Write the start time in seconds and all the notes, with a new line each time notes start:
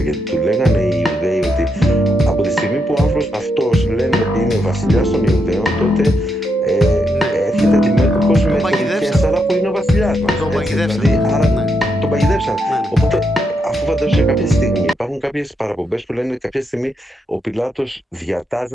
Already playing: G3 A3 C4 E4 A4
0.13 closed hi-hat
0.27 C5, closed hi-hat
0.53 closed hi-hat
0.65 A1 D5, kick, closed hi-hat, tambourine
0.92 closed hi-hat
1.06 cross-stick, closed hi-hat
1.43 C2 E5, closed hi-hat, tambourine
1.67 closed hi-hat
1.76 G3 A#3
1.82 G1 D4 D5, kick, closed hi-hat
1.86 F4 A#4
2.06 closed hi-hat
2.19 G1, kick, closed hi-hat, tambourine
2.45 closed hi-hat
2.57 cross-stick, closed hi-hat
2.97 C5, kick, closed hi-hat, tambourine
3.21 closed hi-hat
3.34 A#4, closed hi-hat
3.61 closed hi-hat
3.73 F1, kick, closed hi-hat, tambourine
3.99 closed hi-hat
4.12 G1, cross-stick, closed hi-hat
4.50 G1, closed hi-hat, tambourine
4.75 closed hi-hat
4.83 G3 C4
4.89 F1 E4 F4, kick, closed hi-hat
4.96 A4
5.14 closed hi-hat
5.27 kick, closed hi-hat, tambourine
5.52 closed hi-hat
5.66 E1, cross-stick, closed hi-hat
6.05 A4, kick, closed hi-hat, tambourine
6.29 closed hi-hat
6.42 C5, closed hi-hat
6.69 closed hi-hat
6.81 F1 D5, kick, closed hi-hat, tambourine
7.07 closed hi-hat
7.21 cross-stick, closed hi-hat
7.53 C3 G#3
7.58 E1 D4 E5, closed hi-hat, tambourine
7.64 E4 B4
7.83 closed hi-hat
7.97 E1 D5, kick, closed hi-hat
8.22 closed hi-hat
8.34 F#1, kick, closed hi-hat, tambourine
8.60 closed hi-hat
8.73 cross-stick, closed hi-hat
8.99 closed hi-hat
9.12 C#5, kick, closed hi-hat, tambourine
9.36 closed hi-hat
9.50 B4, closed hi-hat
9.76 closed hi-hat
9.89 E1, kick, closed hi-hat, tambourine
10.15 closed hi-hat
10.28 F#1, cross-stick, closed hi-hat
10.52 closed hi-hat
10.66 G#1, closed hi-hat, tambourine
10.90 closed hi-hat
10.98 G3 A3
11.05 A1 C4 E4 E5, kick, closed hi-hat
11.12 A4
11.29 closed hi-hat
11.42 kick, closed hi-hat, tambourine
11.68 closed hi-hat
11.81 G1, cross-stick, closed hi-hat
12.20 A5, kick, closed hi-hat, tambourine
12.44 closed hi-hat
12.58 G5, closed hi-hat
12.84 closed hi-hat
12.96 A1 E5, kick, closed hi-hat, tambourine
13.22 closed hi-hat
13.36 D5, cross-stick, closed hi-hat
13.74 C2, closed hi-hat, tambourine
13.98 closed hi-hat
14.06 G3 A#3
14.13 G1 D4 F4 C5, kick, closed hi-hat
14.20 A#4
14.37 closed hi-hat
14.50 G1 D5, kick, closed hi-hat, tambourine
14.76 closed hi-hat
14.89 cross-stick, closed hi-hat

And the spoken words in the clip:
Γιατί του λέγανε οι Ιουδαίοι ότι από τη στιγμή που ο άνθρωπος αυτός λένε ότι είναι βασιλιάς των Ιουδαίων, τότε ε, Ναι. έρχεται αντιμέτωπος με τον παγιδεύσαν. Κέσσαρα που είναι ο βασιλιάς μας. Το Έτσι, παγιδεύσαν. δηλαδή, άρα Ναι, τον παγιδεύσαν. ναι, ναι. Οπότε, αφού φαντάζομαι κάποια στιγμή, υπάρχουν κάποιες παραπομπές που λένε ότι κάποια στιγμή ο Πιλάτος διατάζει